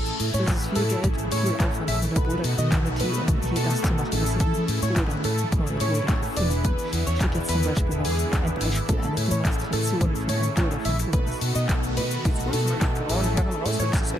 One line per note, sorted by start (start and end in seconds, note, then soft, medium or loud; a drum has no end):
0.00 2.14 C#3 medium
0.00 2.14 E3 medium
0.00 0.26 A3 medium
0.00 6.33 A3 medium
0.00 0.26 C#4 medium
0.00 0.26 E4 medium
0.00 2.14 E4 medium
0.00 0.26 G#4 medium
0.00 0.15 A4 loud
0.00 0.26 A4 medium
0.06 shaker medium
0.20 0.29 A2 loud
0.20 open hi-hat medium
0.20 shaker medium
0.34 0.43 A2 loud
0.34 0.46 C#5 medium
0.34 shaker medium
0.48 0.66 A1 loud
0.48 0.82 A3 medium
0.48 0.82 C#4 medium
0.48 0.82 E4 medium
0.48 0.82 G#4 medium
0.48 0.82 B4 medium
0.48 kick loud
0.48 clap loud
0.48 closed hi-hat medium
0.48 shaker medium
0.62 shaker medium
0.75 0.94 A2 loud
0.75 1.00 A4 medium
0.75 open hi-hat medium
0.75 shaker soft
0.90 shaker medium
1.04 1.13 A1 loud
1.04 1.38 A3 medium
1.04 1.38 C#4 medium
1.04 1.38 E4 medium
1.04 1.38 G#4 medium
1.04 1.38 A4 medium
1.04 kick loud
1.04 closed hi-hat medium
1.04 shaker medium
1.18 1.27 A1 medium
1.18 shaker medium
1.32 1.50 A2 loud
1.32 1.56 C#5 medium
1.32 open hi-hat medium
1.32 shaker medium
1.46 shaker medium
1.60 1.78 A2 loud
1.60 1.94 A3 medium
1.60 1.94 C#4 medium
1.60 1.94 E4 medium
1.60 1.94 G#4 medium
1.60 1.94 A4 loud
1.60 1.72 C#5 medium
1.60 kick loud
1.60 clap loud
1.60 closed hi-hat medium
1.60 shaker medium
1.74 shaker medium
1.88 2.06 A#1 medium
1.88 2.00 E5 medium
1.88 open hi-hat medium
1.88 shaker medium
2.02 shaker medium
2.16 2.34 B1 loud
2.16 4.10 D#3 medium
2.16 2.50 A3 medium
2.16 2.50 B3 medium
2.16 4.10 B3 medium
2.16 2.51 D#4 medium
2.16 4.10 F#4 medium
2.16 2.51 F#4 medium
2.16 2.51 A4 medium
2.16 2.40 B4 loud
2.16 kick loud
2.16 closed hi-hat medium
2.16 shaker medium
2.30 shaker medium
2.44 2.53 B2 loud
2.44 open hi-hat medium
2.44 shaker medium
2.58 2.67 B2 medium
2.58 2.70 D#5 medium
2.58 shaker medium
2.72 3.02 B1 loud
2.72 3.06 A3 medium
2.72 3.06 B3 medium
2.72 3.07 D#4 medium
2.72 3.07 F#4 medium
2.72 3.07 A4 medium
2.72 kick loud
2.72 clap loud
2.72 closed hi-hat medium
2.72 shaker medium
2.86 shaker medium
3.00 3.18 B2 loud
3.00 3.24 B4 medium
3.00 open hi-hat medium
3.00 shaker soft
3.14 shaker medium
3.28 3.37 B1 loud
3.28 3.62 A3 medium
3.28 3.63 B3 medium
3.28 3.63 D#4 medium
3.28 3.63 F#4 medium
3.28 3.63 A4 loud
3.28 kick loud
3.28 closed hi-hat medium
3.28 shaker medium
3.42 3.51 B1 loud
3.42 shaker medium
3.56 3.74 B2 loud
3.56 3.96 A4 medium
3.56 open hi-hat medium
3.56 shaker medium
3.70 shaker medium
3.84 4.02 B2 loud
3.84 4.11 A3 medium
3.84 4.12 B3 medium
3.84 4.12 D#4 medium
3.84 4.12 F#4 medium
3.84 4.11 A4 loud
3.84 kick loud
3.84 clap loud
3.84 closed hi-hat medium
3.84 shaker medium
3.98 shaker medium
4.12 4.49 A1 loud
4.12 6.35 C#3 medium
4.12 11.09 E3 medium
4.12 4.79 A3 loud
4.12 4.80 C#4 medium
4.12 4.80 E4 medium
4.12 11.09 E4 medium
4.12 4.80 G#4 medium
4.12 4.80 A4 loud
4.12 open hi-hat medium
4.12 shaker medium
4.26 shaker medium
4.40 4.64 A4 loud
4.40 kick loud
4.40 closed hi-hat medium
4.40 shaker medium
4.54 shaker medium
4.68 4.77 A2 loud
4.68 open hi-hat medium
4.68 shaker medium
4.82 4.91 A2 loud
4.82 4.94 C#5 medium
4.82 shaker medium
4.96 5.14 A1 loud
4.96 5.31 A3 medium
4.96 5.31 C#4 medium
4.96 5.31 E4 medium
4.96 5.31 G#4 medium
4.96 5.31 B4 medium
4.96 kick loud
4.96 clap loud
4.96 closed hi-hat medium
4.96 shaker medium
5.10 shaker medium
5.24 5.43 A2 loud
5.24 5.48 A4 medium
5.24 open hi-hat medium
5.24 shaker soft
5.38 shaker medium
5.52 5.61 A1 loud
5.52 5.87 A3 medium
5.52 5.87 C#4 medium
5.52 5.87 E4 medium
5.52 5.87 G#4 medium
5.52 5.87 A4 loud
5.52 kick loud
5.52 closed hi-hat medium
5.52 shaker medium
5.67 5.76 A1 medium
5.67 shaker medium
5.80 5.99 A2 loud
5.80 6.04 C#5 medium
5.80 open hi-hat medium
5.80 shaker medium
5.95 shaker medium
6.08 6.27 A2 loud
6.08 6.37 A3 medium
6.08 6.37 C#4 medium
6.08 6.36 E4 medium
6.08 6.36 G#4 medium
6.08 6.37 A4 loud
6.08 6.20 C#5 medium
6.08 kick loud
6.08 clap loud
6.08 closed hi-hat medium
6.08 shaker medium
6.22 shaker medium
6.37 6.73 E1 loud
6.37 8.86 D3 medium
6.37 7.04 B3 medium
6.37 8.87 B3 medium
6.37 7.04 D4 medium
6.37 7.04 E4 medium
6.37 7.04 G#4 medium
6.37 7.04 B4 medium
6.37 6.49 D5 medium
6.37 open hi-hat medium
6.37 shaker medium
6.51 shaker medium
6.65 6.88 B4 loud
6.65 kick loud
6.65 closed hi-hat medium
6.65 shaker medium
6.78 shaker medium
6.93 7.02 E2 loud
6.93 open hi-hat medium
6.93 shaker medium
7.07 7.16 E2 loud
7.07 7.18 C#5 medium
7.07 shaker medium
7.21 7.39 E1 loud
7.21 7.55 B3 medium
7.21 7.55 D4 medium
7.21 7.55 E4 medium
7.21 7.55 G#4 medium
7.21 7.55 B4 medium
7.21 kick loud
7.21 clap loud
7.21 closed hi-hat medium
7.21 shaker medium
7.35 shaker medium
7.49 7.67 E2 loud
7.49 7.73 B4 medium
7.49 open hi-hat medium
7.49 shaker medium
7.63 shaker medium
7.77 7.86 E1 loud
7.77 8.11 B3 medium
7.77 8.11 D4 medium
7.77 8.11 E4 medium
7.77 8.11 G#4 medium
7.77 8.11 B4 medium
7.77 kick loud
7.77 closed hi-hat medium
7.77 shaker medium
7.91 8.00 E1 loud
7.91 shaker medium
8.05 8.23 E2 loud
8.05 8.44 G#4 medium
8.05 open hi-hat medium
8.05 shaker medium
8.19 shaker medium
8.32 8.51 E2 loud
8.32 8.67 B3 medium
8.32 8.67 D4 medium
8.32 8.67 E4 medium
8.32 8.67 G#4 medium
8.32 8.67 B4 loud
8.32 kick loud
8.32 clap loud
8.32 closed hi-hat medium
8.32 shaker medium
8.47 shaker medium
8.61 8.79 G#1 medium
8.61 open hi-hat medium
8.61 shaker medium
8.75 shaker medium
8.89 9.07 A1 loud
8.89 11.11 C#3 medium
8.89 9.23 A3 medium
8.89 11.11 A3 medium
8.89 9.23 C#4 medium
8.89 9.23 E4 medium
8.89 9.23 G#4 medium
8.89 9.13 A4 loud
8.89 9.23 A4 medium
8.89 kick loud
8.89 closed hi-hat medium
8.89 shaker medium
9.03 shaker medium
9.17 9.26 A2 loud
9.17 open hi-hat medium
9.17 shaker medium
9.31 9.40 A2 loud
9.31 9.43 C#5 medium
9.31 shaker medium
9.45 9.63 A1 loud
9.45 9.79 A3 medium
9.45 9.79 C#4 medium
9.45 9.79 E4 medium
9.45 9.80 G#4 medium
9.45 9.80 A4 medium
9.45 kick loud
9.45 clap loud
9.45 closed hi-hat medium
9.45 shaker medium
9.59 shaker medium
9.73 9.91 A2 loud
9.73 9.97 A4 medium
9.73 open hi-hat medium
9.73 shaker medium
9.87 shaker medium
10.01 10.10 A1 loud
10.01 10.35 A3 medium
10.01 10.35 C#4 medium
10.01 10.36 E4 medium
10.01 10.36 G#4 medium
10.01 10.36 A4 medium
10.01 kick loud
10.01 closed hi-hat medium
10.01 shaker medium
10.15 10.24 A1 medium
10.15 shaker medium
10.29 10.47 A2 loud
10.29 10.53 C#5 medium
10.29 open hi-hat medium
10.29 shaker medium
10.43 shaker medium
10.57 10.75 A2 loud
10.57 10.91 A3 medium
10.57 10.91 C#4 medium
10.57 10.91 E4 medium
10.57 10.92 G#4 medium
10.57 10.92 A4 loud
10.57 10.69 C#5 medium
10.57 kick loud
10.57 clap loud
10.57 closed hi-hat medium
10.57 shaker medium
10.71 shaker medium
10.85 11.03 A#1 medium
10.85 10.97 E5 medium
10.85 open hi-hat medium
10.85 shaker medium
10.99 shaker medium
11.13 11.31 B1 loud
11.13 13.08 D#3 medium
11.13 11.48 A3 medium
11.13 14.17 A3 medium
11.13 11.48 B3 medium
11.13 13.08 B3 medium
11.13 11.48 D#4 medium
11.13 13.08 F#4 medium
11.13 11.48 F#4 medium
11.13 11.48 A4 medium
11.13 11.37 B4 loud
11.13 kick loud
11.13 closed hi-hat medium
11.13 shaker medium
11.27 shaker medium
11.41 11.50 B2 loud
11.41 open hi-hat medium
11.41 shaker medium
11.55 11.64 B2 medium
11.55 11.67 D#5 medium
11.55 shaker medium
11.69 11.99 B1 loud
11.69 12.04 A3 medium
11.69 12.04 B3 medium
11.69 12.04 D#4 medium
11.69 12.04 F#4 medium
11.69 12.04 A4 medium
11.69 kick loud
11.69 clap loud
11.69 closed hi-hat medium
11.69 shaker medium
11.83 shaker medium
11.97 12.16 B2 loud
11.97 12.21 B4 medium
11.97 open hi-hat medium
11.97 shaker soft
12.11 shaker medium
12.25 12.34 B1 loud
12.25 12.60 A3 medium
12.25 12.60 B3 medium
12.25 12.60 D#4 medium
12.25 12.60 F#4 medium
12.25 12.60 A4 medium
12.25 kick loud
12.25 closed hi-hat medium
12.25 shaker medium
12.39 12.48 B1 loud
12.39 shaker medium
12.53 12.72 B2 loud
12.53 12.93 A4 medium
12.53 open hi-hat medium
12.53 shaker medium
12.67 shaker medium
12.81 13.00 B2 loud
12.81 13.08 A3 medium
12.81 13.09 B3 medium
12.81 13.09 D#4 medium
12.81 13.09 F#4 medium
12.81 13.08 A4 loud
12.81 kick loud
12.81 clap loud
12.81 closed hi-hat medium
12.81 shaker medium
12.95 shaker medium
13.09 13.46 A1 loud
13.09 14.17 C#3 medium
13.09 14.17 E3 medium
13.09 13.77 A3 loud
13.09 13.77 C#4 medium
13.09 14.17 E4 medium
13.09 13.77 E4 medium
13.09 13.77 G#4 medium
13.09 13.77 A4 loud
13.09 open hi-hat medium
13.09 shaker medium
13.24 shaker medium
13.37 13.61 A4 loud
13.37 kick loud
13.37 closed hi-hat medium
13.37 shaker medium
13.51 shaker medium
13.65 13.75 A2 loud
13.65 open hi-hat medium
13.65 shaker medium
13.79 13.89 A2 loud
13.79 13.91 C#5 medium
13.79 shaker medium
13.93 14.12 A1 loud
13.93 14.17 A3 medium
13.93 14.17 C#4 medium
13.93 14.17 E4 medium
13.93 14.17 G#4 medium
13.93 14.17 A4 medium
13.93 kick loud
13.93 clap loud
13.93 closed hi-hat medium
13.93 shaker medium
14.07 shaker medium